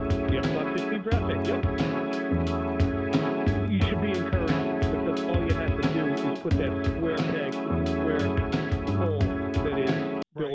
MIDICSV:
0, 0, Header, 1, 4, 480
1, 0, Start_track
1, 0, Key_signature, 3, "minor"
1, 0, Tempo, 674157
1, 796, Time_signature, 4, 2, 24, 8
1, 7281, End_track
2, 0, Start_track
2, 0, Title_t, "Tonewheel organ"
2, 0, Program_c, 0, 16
2, 0, Note_on_c, 0, 54, 94
2, 0, Note_on_c, 0, 57, 92
2, 0, Note_on_c, 0, 61, 91
2, 0, Note_on_c, 0, 64, 90
2, 0, Note_on_c, 0, 68, 104
2, 677, Note_off_c, 0, 54, 0
2, 679, Note_off_c, 0, 57, 0
2, 681, Note_off_c, 0, 61, 0
2, 683, Note_off_c, 0, 64, 0
2, 685, Note_off_c, 0, 68, 0
2, 795, Note_on_c, 0, 54, 94
2, 799, Note_on_c, 0, 57, 87
2, 803, Note_on_c, 0, 61, 96
2, 806, Note_on_c, 0, 64, 78
2, 810, Note_on_c, 0, 68, 113
2, 1134, Note_off_c, 0, 54, 0
2, 1136, Note_off_c, 0, 57, 0
2, 1138, Note_off_c, 0, 61, 0
2, 1140, Note_off_c, 0, 64, 0
2, 1142, Note_off_c, 0, 68, 0
2, 1161, Note_on_c, 0, 54, 93
2, 1165, Note_on_c, 0, 57, 88
2, 1169, Note_on_c, 0, 61, 81
2, 1172, Note_on_c, 0, 64, 96
2, 1176, Note_on_c, 0, 68, 101
2, 2598, Note_off_c, 0, 54, 0
2, 2600, Note_off_c, 0, 57, 0
2, 2602, Note_off_c, 0, 61, 0
2, 2604, Note_off_c, 0, 64, 0
2, 2606, Note_off_c, 0, 68, 0
2, 2701, Note_on_c, 0, 54, 93
2, 2705, Note_on_c, 0, 57, 89
2, 2709, Note_on_c, 0, 61, 92
2, 2713, Note_on_c, 0, 64, 89
2, 2716, Note_on_c, 0, 68, 111
2, 3047, Note_off_c, 0, 54, 0
2, 3049, Note_off_c, 0, 57, 0
2, 3051, Note_off_c, 0, 61, 0
2, 3053, Note_off_c, 0, 64, 0
2, 3055, Note_off_c, 0, 68, 0
2, 3079, Note_on_c, 0, 54, 94
2, 3082, Note_on_c, 0, 57, 90
2, 3086, Note_on_c, 0, 61, 91
2, 3090, Note_on_c, 0, 64, 91
2, 3093, Note_on_c, 0, 68, 103
2, 4517, Note_off_c, 0, 54, 0
2, 4519, Note_off_c, 0, 57, 0
2, 4521, Note_off_c, 0, 61, 0
2, 4523, Note_off_c, 0, 64, 0
2, 4524, Note_off_c, 0, 68, 0
2, 4637, Note_on_c, 0, 54, 89
2, 4640, Note_on_c, 0, 57, 82
2, 4644, Note_on_c, 0, 61, 90
2, 4648, Note_on_c, 0, 64, 77
2, 4652, Note_on_c, 0, 68, 104
2, 4975, Note_off_c, 0, 54, 0
2, 4977, Note_off_c, 0, 57, 0
2, 4979, Note_off_c, 0, 61, 0
2, 4980, Note_off_c, 0, 64, 0
2, 4982, Note_off_c, 0, 68, 0
2, 5001, Note_on_c, 0, 54, 88
2, 5005, Note_on_c, 0, 57, 84
2, 5008, Note_on_c, 0, 61, 77
2, 5012, Note_on_c, 0, 64, 89
2, 5016, Note_on_c, 0, 68, 99
2, 6438, Note_off_c, 0, 54, 0
2, 6440, Note_off_c, 0, 57, 0
2, 6442, Note_off_c, 0, 61, 0
2, 6444, Note_off_c, 0, 64, 0
2, 6446, Note_off_c, 0, 68, 0
2, 6542, Note_on_c, 0, 54, 89
2, 6546, Note_on_c, 0, 57, 88
2, 6549, Note_on_c, 0, 61, 88
2, 6553, Note_on_c, 0, 64, 85
2, 6557, Note_on_c, 0, 68, 106
2, 6888, Note_off_c, 0, 54, 0
2, 6890, Note_off_c, 0, 57, 0
2, 6891, Note_off_c, 0, 61, 0
2, 6893, Note_off_c, 0, 64, 0
2, 6895, Note_off_c, 0, 68, 0
2, 6919, Note_on_c, 0, 54, 90
2, 6922, Note_on_c, 0, 57, 88
2, 6926, Note_on_c, 0, 61, 89
2, 6930, Note_on_c, 0, 64, 87
2, 6934, Note_on_c, 0, 68, 101
2, 7281, Note_off_c, 0, 54, 0
2, 7281, Note_off_c, 0, 57, 0
2, 7281, Note_off_c, 0, 61, 0
2, 7281, Note_off_c, 0, 64, 0
2, 7281, Note_off_c, 0, 68, 0
2, 7281, End_track
3, 0, Start_track
3, 0, Title_t, "Cello"
3, 0, Program_c, 1, 42
3, 796, Note_on_c, 1, 42, 113
3, 1074, Note_off_c, 1, 42, 0
3, 1646, Note_on_c, 1, 40, 92
3, 1987, Note_off_c, 1, 40, 0
3, 1991, Note_on_c, 1, 42, 91
3, 2174, Note_off_c, 1, 42, 0
3, 2467, Note_on_c, 1, 43, 99
3, 2651, Note_off_c, 1, 43, 0
3, 2716, Note_on_c, 1, 42, 110
3, 4018, Note_off_c, 1, 42, 0
3, 4636, Note_on_c, 1, 42, 106
3, 4914, Note_off_c, 1, 42, 0
3, 5486, Note_on_c, 1, 40, 89
3, 5831, Note_off_c, 1, 40, 0
3, 5835, Note_on_c, 1, 42, 87
3, 6016, Note_off_c, 1, 42, 0
3, 6315, Note_on_c, 1, 43, 96
3, 6496, Note_off_c, 1, 43, 0
3, 6556, Note_on_c, 1, 42, 103
3, 7281, Note_off_c, 1, 42, 0
3, 7281, End_track
4, 0, Start_track
4, 0, Title_t, "Drums"
4, 72, Note_on_c, 9, 36, 92
4, 74, Note_on_c, 9, 42, 72
4, 143, Note_off_c, 9, 36, 0
4, 146, Note_off_c, 9, 42, 0
4, 203, Note_on_c, 9, 36, 99
4, 274, Note_off_c, 9, 36, 0
4, 308, Note_on_c, 9, 42, 99
4, 312, Note_on_c, 9, 37, 91
4, 318, Note_on_c, 9, 38, 108
4, 379, Note_off_c, 9, 42, 0
4, 384, Note_off_c, 9, 37, 0
4, 389, Note_off_c, 9, 38, 0
4, 555, Note_on_c, 9, 42, 81
4, 626, Note_off_c, 9, 42, 0
4, 794, Note_on_c, 9, 42, 85
4, 796, Note_on_c, 9, 36, 121
4, 865, Note_off_c, 9, 42, 0
4, 867, Note_off_c, 9, 36, 0
4, 1030, Note_on_c, 9, 42, 81
4, 1101, Note_off_c, 9, 42, 0
4, 1162, Note_on_c, 9, 36, 108
4, 1233, Note_off_c, 9, 36, 0
4, 1268, Note_on_c, 9, 42, 86
4, 1278, Note_on_c, 9, 37, 96
4, 1283, Note_on_c, 9, 38, 121
4, 1339, Note_off_c, 9, 42, 0
4, 1349, Note_off_c, 9, 37, 0
4, 1355, Note_off_c, 9, 38, 0
4, 1516, Note_on_c, 9, 42, 73
4, 1587, Note_off_c, 9, 42, 0
4, 1757, Note_on_c, 9, 42, 88
4, 1828, Note_off_c, 9, 42, 0
4, 1992, Note_on_c, 9, 36, 96
4, 1994, Note_on_c, 9, 42, 74
4, 2063, Note_off_c, 9, 36, 0
4, 2066, Note_off_c, 9, 42, 0
4, 2228, Note_on_c, 9, 42, 97
4, 2233, Note_on_c, 9, 37, 90
4, 2238, Note_on_c, 9, 38, 107
4, 2299, Note_off_c, 9, 42, 0
4, 2304, Note_off_c, 9, 37, 0
4, 2309, Note_off_c, 9, 38, 0
4, 2467, Note_on_c, 9, 36, 92
4, 2475, Note_on_c, 9, 42, 79
4, 2538, Note_off_c, 9, 36, 0
4, 2546, Note_off_c, 9, 42, 0
4, 2715, Note_on_c, 9, 42, 87
4, 2716, Note_on_c, 9, 36, 123
4, 2786, Note_off_c, 9, 42, 0
4, 2787, Note_off_c, 9, 36, 0
4, 2951, Note_on_c, 9, 42, 81
4, 3022, Note_off_c, 9, 42, 0
4, 3082, Note_on_c, 9, 36, 107
4, 3153, Note_off_c, 9, 36, 0
4, 3187, Note_on_c, 9, 42, 83
4, 3198, Note_on_c, 9, 37, 97
4, 3203, Note_on_c, 9, 38, 121
4, 3259, Note_off_c, 9, 42, 0
4, 3269, Note_off_c, 9, 37, 0
4, 3275, Note_off_c, 9, 38, 0
4, 3432, Note_on_c, 9, 36, 88
4, 3436, Note_on_c, 9, 42, 76
4, 3503, Note_off_c, 9, 36, 0
4, 3508, Note_off_c, 9, 42, 0
4, 3678, Note_on_c, 9, 42, 88
4, 3749, Note_off_c, 9, 42, 0
4, 3802, Note_on_c, 9, 36, 102
4, 3873, Note_off_c, 9, 36, 0
4, 3912, Note_on_c, 9, 36, 92
4, 3915, Note_on_c, 9, 42, 75
4, 3983, Note_off_c, 9, 36, 0
4, 3986, Note_off_c, 9, 42, 0
4, 4043, Note_on_c, 9, 36, 95
4, 4114, Note_off_c, 9, 36, 0
4, 4148, Note_on_c, 9, 42, 97
4, 4153, Note_on_c, 9, 37, 88
4, 4158, Note_on_c, 9, 38, 109
4, 4219, Note_off_c, 9, 42, 0
4, 4224, Note_off_c, 9, 37, 0
4, 4229, Note_off_c, 9, 38, 0
4, 4395, Note_on_c, 9, 42, 79
4, 4466, Note_off_c, 9, 42, 0
4, 4525, Note_on_c, 9, 42, 51
4, 4597, Note_off_c, 9, 42, 0
4, 4635, Note_on_c, 9, 42, 83
4, 4636, Note_on_c, 9, 36, 117
4, 4706, Note_off_c, 9, 42, 0
4, 4708, Note_off_c, 9, 36, 0
4, 4871, Note_on_c, 9, 42, 79
4, 4886, Note_on_c, 9, 36, 99
4, 4942, Note_off_c, 9, 42, 0
4, 4957, Note_off_c, 9, 36, 0
4, 5108, Note_on_c, 9, 42, 83
4, 5118, Note_on_c, 9, 37, 90
4, 5123, Note_on_c, 9, 38, 115
4, 5179, Note_off_c, 9, 42, 0
4, 5189, Note_off_c, 9, 37, 0
4, 5195, Note_off_c, 9, 38, 0
4, 5357, Note_on_c, 9, 42, 73
4, 5428, Note_off_c, 9, 42, 0
4, 5598, Note_on_c, 9, 42, 87
4, 5669, Note_off_c, 9, 42, 0
4, 5835, Note_on_c, 9, 42, 70
4, 5906, Note_off_c, 9, 42, 0
4, 5963, Note_on_c, 9, 36, 96
4, 6034, Note_off_c, 9, 36, 0
4, 6068, Note_on_c, 9, 42, 92
4, 6073, Note_on_c, 9, 37, 81
4, 6078, Note_on_c, 9, 38, 105
4, 6139, Note_off_c, 9, 42, 0
4, 6144, Note_off_c, 9, 37, 0
4, 6149, Note_off_c, 9, 38, 0
4, 6205, Note_on_c, 9, 36, 91
4, 6207, Note_on_c, 9, 42, 45
4, 6276, Note_off_c, 9, 36, 0
4, 6278, Note_off_c, 9, 42, 0
4, 6316, Note_on_c, 9, 42, 76
4, 6387, Note_off_c, 9, 42, 0
4, 6555, Note_on_c, 9, 42, 78
4, 6556, Note_on_c, 9, 36, 116
4, 6626, Note_off_c, 9, 42, 0
4, 6628, Note_off_c, 9, 36, 0
4, 6791, Note_on_c, 9, 42, 80
4, 6806, Note_on_c, 9, 36, 99
4, 6863, Note_off_c, 9, 42, 0
4, 6877, Note_off_c, 9, 36, 0
4, 7028, Note_on_c, 9, 42, 82
4, 7039, Note_on_c, 9, 37, 95
4, 7044, Note_on_c, 9, 38, 113
4, 7099, Note_off_c, 9, 42, 0
4, 7110, Note_off_c, 9, 37, 0
4, 7115, Note_off_c, 9, 38, 0
4, 7281, End_track
0, 0, End_of_file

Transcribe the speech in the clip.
you have a top 15 draft pick? Yep. You should be encouraged because all you have to do is put that square peg in the square hole that is Bill right.